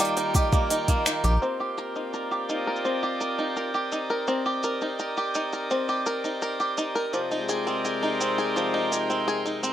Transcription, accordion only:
0.00 1.42 D#3 medium
0.00 2.79 A#3 medium
0.00 3.70 F4 medium
0.00 9.42 G5 medium
1.42 8.87 C4 medium
2.10 8.98 D5 medium
2.54 8.93 D#5 medium
7.13 9.72 C3 medium
7.38 9.72 G#3 medium
7.53 9.72 C5 medium
7.63 9.72 A#4 medium
8.00 9.72 D#4 medium

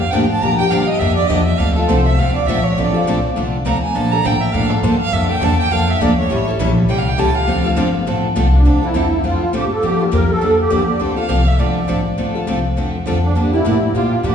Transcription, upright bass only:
0.00 0.12 G2 medium
0.13 0.41 A2 medium
0.42 0.58 A#2 medium
0.59 muted upright bass stroke soft
0.71 1.00 G2 loud
1.00 1.29 F2 loud
1.29 1.58 E2 medium
1.59 1.87 D2 medium
1.88 2.17 C2 loud
2.17 2.47 D2 medium
2.47 2.76 A#1 medium
2.77 3.05 A1 medium
3.06 3.23 A#1 loud
3.24 muted upright bass stroke soft
3.36 3.65 C2 medium
3.65 3.94 D2 medium
3.95 4.23 A#1 medium
4.25 4.53 A1 loud
4.54 4.82 A2 loud
4.82 5.11 G2 medium
5.12 5.40 F2 medium
5.41 5.70 E2 loud
5.71 6.00 F2 medium
6.00 6.29 D2 medium
6.30 6.59 A1 medium
6.59 6.88 A#1 loud
6.89 7.17 C2 medium
7.19 7.47 C#2 loud
7.48 7.76 D2 medium
7.77 8.06 G1 loud
8.06 8.35 A1 medium
8.36 8.64 C2 medium
8.64 8.81 D2 medium
8.83 muted upright bass stroke soft
8.95 9.23 E2 medium
9.23 9.40 F2 medium
9.41 muted upright bass stroke soft
9.53 9.82 A2 medium
9.82 10.11 G2 medium
10.12 10.28 E2 loud
10.31 muted upright bass stroke soft
10.42 10.70 F2 medium
10.72 11.00 E2 medium
11.01 11.29 D2 medium
11.29 11.58 C2 loud
11.59 11.87 G1 medium
11.88 12.17 A1 medium
12.18 12.46 D2 medium
12.47 12.76 C2 medium
12.77 13.05 E2 medium
13.06 13.35 F2 medium
13.36 13.64 G2 medium
13.64 13.93 A2 loud
13.93 14.22 A#2 medium
14.23 14.34 A2 medium

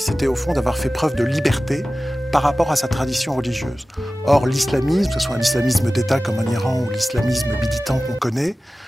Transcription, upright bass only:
0.07 0.91 C2 medium
1.14 1.42 G2 medium
1.49 2.61 C2 medium
2.91 3.75 C2 medium
3.97 4.25 G2 medium
4.33 4.89 C2 medium
5.04 5.60 C2 medium
5.75 6.87 G2 medium
7.17 7.73 C2 medium
7.89 8.19 C2 medium

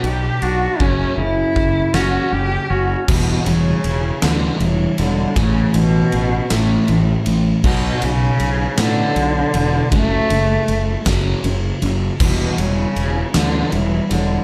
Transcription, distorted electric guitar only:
0.04 0.38 B2 medium
0.04 0.39 F#3 medium
0.80 1.16 F#2 medium
0.80 1.16 C#3 medium
0.80 1.16 F#3 loud
1.19 1.53 F#2 medium
1.19 1.53 C#3 medium
1.56 1.91 F#2 medium
1.56 1.91 C#3 medium
1.95 2.30 F#2 loud
1.95 2.31 C#3 loud
1.95 2.31 F#3 loud
2.33 2.67 F#2 medium
2.33 2.67 C#3 loud
3.09 3.44 E3 loud
3.09 3.45 G3 loud
3.09 3.45 B3 medium
3.47 3.81 E3 medium
3.47 3.81 G3 medium
4.22 4.58 E3 loud
4.22 4.58 G3 loud
4.22 4.59 B3 loud
4.61 4.95 E3 medium
4.61 4.95 G3 loud
5.00 5.33 E3 medium
5.00 5.33 G3 medium
5.37 5.72 A2 loud
5.37 5.72 E3 loud
5.37 5.73 A3 loud
5.75 6.09 A2 medium
5.75 6.09 E3 medium
6.51 6.86 A2 loud
6.51 6.86 E3 loud
6.51 6.87 A3 loud
6.89 7.23 A2 medium
6.89 7.23 E3 loud
7.27 7.61 A2 medium
7.27 7.61 E3 medium
7.64 8.00 B2 loud
7.64 8.00 F#3 loud
7.64 8.01 B3 loud
8.02 8.36 B2 medium
8.02 8.37 F#3 loud
8.78 9.14 B2 loud
8.78 9.14 F#3 loud
8.78 9.14 B3 loud
9.16 9.50 B2 medium
9.16 9.50 F#3 medium
9.54 9.88 B2 medium
9.54 9.88 F#3 medium
9.92 10.28 F#2 medium
9.92 10.28 C#3 loud
9.92 10.28 F#3 loud
10.31 10.65 F#2 medium
10.31 10.65 C#3 medium
11.06 11.42 F#2 medium
11.06 11.42 C#3 loud
11.06 11.42 F#3 loud
11.45 11.79 F#2 medium
11.45 11.79 C#3 medium
11.82 12.16 F#2 medium
11.82 12.17 C#3 loud
12.20 12.56 E3 loud
12.20 12.56 G3 medium
12.20 12.56 B3 loud
12.58 12.93 E3 medium
12.58 12.93 G3 medium
13.34 13.70 E3 loud
13.34 13.70 G3 loud
13.34 13.70 B3 loud
13.72 14.07 E3 medium
13.72 14.07 G3 loud
14.10 14.44 E3 medium
14.10 14.44 G3 loud

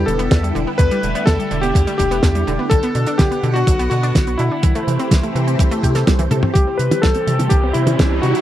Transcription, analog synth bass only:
0.07 0.28 E1 medium
0.31 0.52 E2 medium
0.55 0.66 E1 loud
0.79 0.90 E2 loud
1.03 1.14 E1 medium
1.27 1.38 E2 loud
1.51 1.72 E1 medium
1.75 1.86 E2 medium
1.99 2.20 E1 medium
2.23 2.44 E2 medium
2.47 2.58 E1 medium
2.71 2.82 B1 medium
2.95 3.06 B2 medium
3.19 3.30 B1 loud
3.43 3.64 B2 medium
3.67 3.88 B1 loud
3.91 4.12 B2 medium
4.15 4.36 B1 medium
4.39 4.50 B2 loud
4.63 4.74 C2 medium
4.87 4.98 C3 medium
5.11 5.22 C2 loud
5.35 5.56 C3 medium
5.59 5.70 C2 medium
5.83 6.04 C3 medium
6.07 6.28 C2 loud
6.31 6.42 C3 loud
6.55 6.66 C2 loud
6.79 6.90 C3 medium
7.03 7.14 C2 loud
7.27 7.48 C3 medium
7.51 7.72 C2 loud
7.75 7.96 C3 medium
7.99 8.20 C2 medium
8.23 8.34 C3 loud

